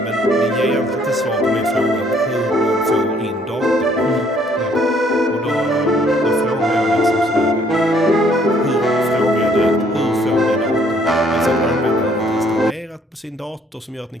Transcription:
0.11 E5
0.23 G#3 B3 E4 G#4
0.29 D5
0.49 C5
0.62 G#3 B3 E4 G#4
0.69 B4
0.88 B4
0.97 G#4
1.04 C5
1.30 D5
1.39 A3 C4 E4 G4 E5
1.62 F5
1.75 A3 C4 E4 G4 E5
2.00 C5
2.12 D5
2.32 C5
2.49 A3 C4 E4 G4 A4
2.86 A3 C4 E4 G4
3.60 B3 C4 E4 A4 C5
3.82 D5
3.96 B3 C4 E4 A4 E5
4.35 D5
4.56 C5
4.73 B3 C4 E4 A4 B4
5.09 B3 C4 E4 A4
5.46 D3 E5
5.68 D5
5.85 A3 D4 F4 A4
6.06 C5
6.21 A3 D4 F4 A4 B4
6.46 A4
6.59 A2 F5
6.96 A3 D4 F4 A4
7.35 A3 D4 F4 A4
7.70 E3 E5
7.93 D5
8.06 G#3 B3 E4 G#4
8.30 B4
8.44 G#3 B3 E4 G#4 A4
8.67 G#4
8.82 B2 E5
9.18 G#3 B3 E4 G#4
9.40 D2
9.55 E2 G#3 B3 E4 G#4
9.78 G#2
9.95 A2
10.31 A3 C4 E4 G4
10.36 C5
10.56 D5
10.63 A3 C4 F5
10.68 E4 G4
10.73 E5
11.06 E2 D5
11.27 D5
11.42 A3 C4 E4 G4 C5
11.59 C5
11.66 B4
11.82 A3 C4 E4 G4 A4
12.02 C5
12.19 A2
12.56 A3 C4 E4 A4 C5

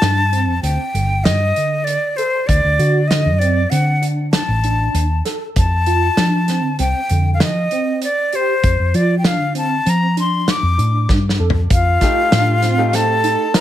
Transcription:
Already playing: A5
0.02 G2 D4, snare, closed hi-hat
0.32 C4, closed hi-hat
0.48 F2
0.63 D2 C4 G5, closed hi-hat
0.94 G1 D3, closed hi-hat
1.24 G2 D#5, snare, closed hi-hat
1.56 D3, closed hi-hat
1.84 D5, closed hi-hat
2.17 A4 C5, closed hi-hat
2.47 D2 D5, kick, closed hi-hat
2.64 D2
2.79 D3 F#4, closed hi-hat
3.08 D3 D#5, snare, closed hi-hat
3.26 F#2
3.39 C4 D5, closed hi-hat
3.70 D3 C4 F#5, closed hi-hat
4.02 D4, closed hi-hat
4.32 A5, snare, closed hi-hat
4.48 A1
4.64 D4, closed hi-hat
4.94 D#2, closed hi-hat
5.25 A4, snare, closed hi-hat
5.56 F2 A5, kick, closed hi-hat
5.86 F4, closed hi-hat
6.17 F3 D4, snare, closed hi-hat
6.48 C4, snare, closed hi-hat
6.64 D3
6.79 C2 C4 G5, closed hi-hat
7.09 F2 D3, closed hi-hat
7.34 F5
7.40 F3 D#5, snare, closed hi-hat
7.71 C4, closed hi-hat
8.02 D5, closed hi-hat
8.33 G4 C5, closed hi-hat
8.63 F2, kick, closed hi-hat
8.80 F2
8.94 F3 F4 D5, closed hi-hat
9.18 G5
9.24 D4 F5, snare, closed hi-hat
9.40 D3
9.55 C4 A5, closed hi-hat
9.85 F3 C4, closed hi-hat
9.90 A#5
10.17 D4 C6, closed hi-hat
10.48 D6, snare, closed hi-hat
10.63 F2
10.78 A2 D4, closed hi-hat
11.09 G2, kick, snare
11.29 snare
11.40 F2 A4
11.50 floor tom
11.70 F2 F4 F5, kick, closed hi-hat
12.01 A3 D#4 F4 G4, kick, snare, closed hi-hat
12.31 A2 D4, snare, closed hi-hat
12.62 C4, snare, closed hi-hat
12.78 A3 D#4 G4
12.93 C4 A4 A5, snare, closed hi-hat
13.24 D#4, closed hi-hat
13.53 C4 D#4 F4 A#4 A#5, snare, closed hi-hat

